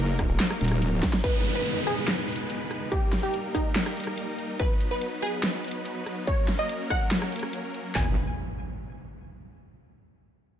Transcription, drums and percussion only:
0.19 kick medium
0.19 cross-stick medium
0.19 closed hi-hat medium
0.40 snare loud
0.40 clap loud
0.40 closed hi-hat medium
0.51 cross-stick medium
0.61 closed hi-hat medium
0.64 closed hi-hat medium
0.68 cross-stick medium
0.68 closed hi-hat medium
0.82 closed hi-hat medium
1.03 kick medium
1.03 snare medium
1.03 open hi-hat medium
1.13 snare medium
1.24 kick loud
1.24 closed hi-hat medium
1.45 closed hi-hat medium
1.66 closed hi-hat medium
1.87 cross-stick soft
1.87 closed hi-hat medium
2.08 snare loud
2.08 clap medium
2.08 closed hi-hat medium
2.29 closed hi-hat soft
2.32 closed hi-hat medium
2.36 closed hi-hat medium
2.50 closed hi-hat medium
2.71 cross-stick soft
2.71 closed hi-hat medium
2.92 kick loud
2.92 closed hi-hat medium
3.13 snare medium
3.13 closed hi-hat medium
3.34 closed hi-hat medium
3.55 kick medium
3.55 cross-stick soft
3.55 closed hi-hat medium
3.76 snare loud
3.76 clap loud
3.76 closed hi-hat medium
3.86 cross-stick medium
3.97 closed hi-hat soft
4.00 closed hi-hat medium
4.04 cross-stick medium
4.04 closed hi-hat medium
4.18 closed hi-hat medium
4.39 closed hi-hat soft
4.59 kick loud
4.59 closed hi-hat medium
4.81 closed hi-hat medium
5.01 closed hi-hat medium
5.22 cross-stick soft
5.22 closed hi-hat soft
5.43 snare loud
5.43 clap medium
5.43 closed hi-hat medium
5.64 closed hi-hat soft
5.68 closed hi-hat medium
5.71 closed hi-hat medium
5.85 closed hi-hat medium
6.06 cross-stick soft
6.06 closed hi-hat soft
6.27 kick loud
6.27 closed hi-hat medium
6.48 snare medium
6.48 closed hi-hat medium
6.69 closed hi-hat medium
6.90 kick medium
6.90 cross-stick medium
6.90 closed hi-hat soft
7.11 snare loud
7.11 clap medium
7.11 closed hi-hat medium
7.22 cross-stick medium
7.32 closed hi-hat soft
7.36 closed hi-hat medium
7.39 cross-stick medium
7.39 closed hi-hat medium
7.53 closed hi-hat medium
7.74 closed hi-hat soft
7.95 kick loud
7.95 clap medium

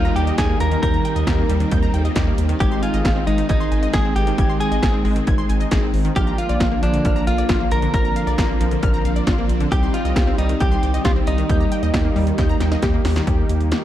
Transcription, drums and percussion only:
0.16 closed hi-hat medium
0.27 closed hi-hat medium
0.38 kick loud
0.38 snare loud
0.38 closed hi-hat medium
0.60 closed hi-hat medium
0.71 closed hi-hat medium
0.83 kick loud
0.83 closed hi-hat medium
1.05 closed hi-hat medium
1.16 closed hi-hat soft
1.27 kick loud
1.27 snare loud
1.27 closed hi-hat medium
1.50 closed hi-hat medium
1.60 closed hi-hat medium
1.71 kick loud
1.71 closed hi-hat medium
1.94 closed hi-hat medium
2.05 closed hi-hat medium
2.16 kick loud
2.16 snare loud
2.16 closed hi-hat medium
2.38 closed hi-hat medium
2.49 closed hi-hat medium
2.60 kick loud
2.60 closed hi-hat medium
2.83 closed hi-hat medium
2.94 closed hi-hat soft
3.05 kick loud
3.05 snare loud
3.05 closed hi-hat medium
3.27 closed hi-hat medium
3.38 closed hi-hat medium
3.49 kick loud
3.49 closed hi-hat medium
3.72 closed hi-hat medium
3.83 closed hi-hat medium
3.93 kick loud
3.93 snare loud
3.93 closed hi-hat medium
4.16 closed hi-hat medium
4.27 closed hi-hat medium
4.38 kick loud
4.38 closed hi-hat medium
4.61 closed hi-hat medium
4.72 closed hi-hat soft
4.83 kick loud
4.83 snare loud
4.83 closed hi-hat medium
5.05 open hi-hat medium
5.16 closed hi-hat medium
5.27 kick loud
5.27 closed hi-hat medium
5.50 closed hi-hat medium
5.61 closed hi-hat medium
5.71 kick loud
5.71 snare loud
5.71 closed hi-hat medium
5.94 open hi-hat medium
6.05 closed hi-hat medium
6.16 kick loud
6.16 closed hi-hat medium
6.38 closed hi-hat medium
6.49 closed hi-hat soft
6.60 kick loud
6.60 snare loud
6.60 closed hi-hat medium
6.83 closed hi-hat medium
6.94 closed hi-hat medium
7.05 kick loud
7.05 closed hi-hat medium
7.27 closed hi-hat medium
7.38 closed hi-hat medium
7.49 kick loud
7.49 snare loud
7.49 closed hi-hat medium
7.71 closed hi-hat medium
7.82 closed hi-hat medium
7.94 kick loud
7.94 closed hi-hat medium
8.16 closed hi-hat medium
8.27 closed hi-hat medium
8.38 kick loud
8.38 snare loud
8.38 closed hi-hat medium
8.61 closed hi-hat medium
8.71 closed hi-hat medium
8.83 kick loud
8.83 closed hi-hat medium
9.05 closed hi-hat medium
9.16 closed hi-hat medium
9.27 kick loud
9.27 snare loud
9.27 closed hi-hat medium
9.49 closed hi-hat medium
9.60 closed hi-hat medium
9.72 kick loud
9.72 closed hi-hat medium
9.94 closed hi-hat medium
10.05 closed hi-hat soft
10.16 kick loud
10.16 snare loud
10.16 closed hi-hat medium
10.38 closed hi-hat medium
10.49 closed hi-hat medium
10.60 kick loud
10.60 closed hi-hat medium
10.83 closed hi-hat medium
10.94 closed hi-hat medium
11.05 kick loud
11.05 snare loud
11.05 closed hi-hat medium
11.27 closed hi-hat medium
11.38 closed hi-hat medium
11.49 kick loud
11.49 closed hi-hat medium
11.72 closed hi-hat medium
11.83 closed hi-hat soft
11.94 kick loud
11.94 snare loud
11.94 closed hi-hat medium
12.16 open hi-hat medium
12.27 closed hi-hat medium
12.38 kick loud
12.38 snare medium
12.38 closed hi-hat medium
12.60 snare medium
12.60 closed hi-hat medium
12.72 snare medium
12.72 closed hi-hat medium
12.82 kick loud
12.82 snare medium
12.82 closed hi-hat medium
13.05 snare loud
13.05 open hi-hat medium
13.16 snare loud
13.16 closed hi-hat medium
13.27 kick loud
13.27 closed hi-hat medium
13.49 closed hi-hat medium
13.61 closed hi-hat soft
13.72 snare loud
13.72 closed hi-hat medium

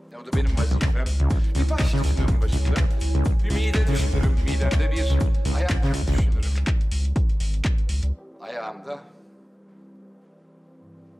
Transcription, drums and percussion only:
0.33 kick loud
0.33 closed hi-hat medium
0.33 shaker medium
0.47 snare soft
0.47 closed hi-hat soft
0.57 open hi-hat loud
0.57 shaker medium
0.71 closed hi-hat soft
0.81 kick loud
0.81 snare loud
0.81 clap loud
0.81 closed hi-hat medium
0.81 shaker medium
1.06 open hi-hat loud
1.06 shaker medium
1.20 closed hi-hat soft
1.30 kick loud
1.30 closed hi-hat medium
1.30 shaker medium
1.44 closed hi-hat soft
1.55 open hi-hat loud
1.55 shaker medium
1.69 closed hi-hat medium
1.79 kick loud
1.79 snare loud
1.79 clap loud
1.79 closed hi-hat medium
1.79 shaker medium
1.93 snare medium
1.93 closed hi-hat soft
2.03 open hi-hat medium
2.03 shaker medium
2.17 snare soft
2.17 closed hi-hat medium
2.28 kick loud
2.28 closed hi-hat medium
2.28 shaker medium
2.42 closed hi-hat soft
2.52 open hi-hat loud
2.52 shaker medium
2.66 clap soft
2.66 closed hi-hat soft
2.76 kick loud
2.76 snare loud
2.76 clap loud
2.76 closed hi-hat medium
2.76 shaker medium
2.90 closed hi-hat soft
3.00 open hi-hat loud
3.00 shaker medium
3.15 closed hi-hat soft
3.25 kick loud
3.25 closed hi-hat medium
3.25 shaker medium
3.39 closed hi-hat soft
3.50 open hi-hat loud
3.50 shaker medium
3.64 closed hi-hat medium
3.74 kick loud
3.74 snare loud
3.74 clap loud
3.74 closed hi-hat medium
3.74 shaker medium
3.88 snare soft
3.88 closed hi-hat soft
3.99 open hi-hat loud
3.99 open hi-hat medium
4.12 closed hi-hat soft
4.23 kick loud
4.23 closed hi-hat medium
4.23 shaker medium
4.37 snare soft
4.37 closed hi-hat soft
4.47 open hi-hat loud
4.47 shaker medium
4.61 closed hi-hat soft
4.71 kick loud
4.71 snare loud
4.71 clap loud
4.71 closed hi-hat medium
4.71 shaker medium
4.96 open hi-hat loud
4.96 shaker medium
5.10 closed hi-hat soft
5.20 kick loud
5.20 closed hi-hat medium
5.20 shaker medium
5.34 closed hi-hat soft
5.45 open hi-hat loud
5.45 shaker medium
5.59 closed hi-hat medium
5.69 kick loud
5.69 snare loud
5.69 clap loud
5.69 closed hi-hat medium
5.69 shaker medium
5.83 snare medium
5.83 closed hi-hat soft
5.94 open hi-hat loud
5.94 shaker medium
6.07 snare soft
6.07 closed hi-hat soft
6.18 kick loud
6.18 closed hi-hat medium
6.32 closed hi-hat soft
6.43 open hi-hat loud
6.56 clap soft
6.56 closed hi-hat medium
6.67 kick loud
6.67 clap loud
6.67 closed hi-hat medium
6.81 closed hi-hat soft
6.91 open hi-hat loud
7.05 closed hi-hat soft
7.16 kick loud
7.16 closed hi-hat medium
7.29 closed hi-hat soft
7.40 open hi-hat loud
7.54 closed hi-hat medium
7.65 kick loud
7.65 clap loud
7.65 closed hi-hat medium
7.78 closed hi-hat soft
7.89 open hi-hat loud
8.03 closed hi-hat soft

